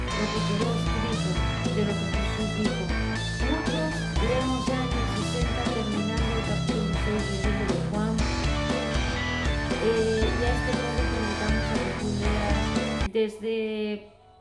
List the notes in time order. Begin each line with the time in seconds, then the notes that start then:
0.08 A1 A2 E3 A3 C5, crash
0.35 A1 A2 E3, open hi-hat
0.59 A1 A2 E3 D5, snare, open hi-hat
0.86 G1 A2 E3 A3, kick, open hi-hat
1.10 D2 A2 E3 E5, open hi-hat
1.35 C2 A2 E3 A3, kick, open hi-hat
1.58 A1 E5
1.64 A2 E3, snare, open hi-hat
1.87 E2 A2 E3, open hi-hat
2.12 A1 A2 E3 A3 E5, kick, open hi-hat
2.39 A1 A2 E3, open hi-hat
2.64 A1 A2 E3 G5, snare, open hi-hat
2.89 A1 A2 E3 A3, kick, open hi-hat
3.15 A1 A2 E3 A5, open hi-hat
3.40 A1 A2 E3 A3 A5, kick, open hi-hat
3.65 A1 A2 E3 A5, snare, open hi-hat
3.90 A1 A2 E3, open hi-hat
4.16 C2 C3 C5, kick, open hi-hat
4.20 E3 G3
4.40 C2, open hi-hat
4.44 C3 E3
4.65 C2 C3 E3 D5, snare, open hi-hat
4.91 A1 C3 E3 G3, kick, open hi-hat
5.16 E2 C3, open hi-hat
5.20 E3 E5
5.41 E2, kick, open hi-hat
5.45 C3 E3 G3
5.65 C2 C3 E3, snare, open hi-hat
5.72 D5
5.92 G2 C3 E3, open hi-hat
5.97 E5
6.17 C2 C3 E3, kick, open hi-hat
6.21 G3
6.43 C2 C3 E3, open hi-hat
6.68 C2 C3 E3, snare, open hi-hat
6.93 C2 C3 E3 G3, kick, open hi-hat
7.18 C2 C3 E3, open hi-hat
7.44 C2 C3 E3 G3, kick, open hi-hat
7.67 C2 C3 E3, snare, open hi-hat
7.92 C2 C3 E3, open hi-hat
8.18 E1 E2 B2 E3, kick, crash
8.43 D2 D3 A3 E5, kick, open hi-hat
8.48 D4
8.56 D5
8.69 E5, snare, open hi-hat
8.91 E1 E2 B2 G5, kick, crash
8.96 E3
9.08 snare
9.16 B5
9.43 D2 A5, kick, open hi-hat
9.48 D3 A3 D4
9.66 G5, open hi-hat
9.71 E1 E2 B2 E3, snare
9.96 E1 E2 B2, open hi-hat
10.18 A5, open hi-hat
10.22 E1 E2 B2 E3, kick
10.47 D2 D3 A3 D4, kick, open hi-hat
10.72 G5, snare, open hi-hat
10.98 E1 E2 B2 E3, kick, open hi-hat
11.11 snare
11.23 open hi-hat
11.48 D2 D3 A3 D4, kick, open hi-hat
11.74 E1 E2 B2 E3, snare, open hi-hat
11.99 E1 E2 B2, open hi-hat
12.23 E1 E2 B2 E3, kick, open hi-hat
12.49 D2 D3 A3 D4, kick, open hi-hat
12.55 E5
12.66 D5
12.75 E5, snare, open hi-hat
13.00 E1 E2 B2 E3 G5, kick, open hi-hat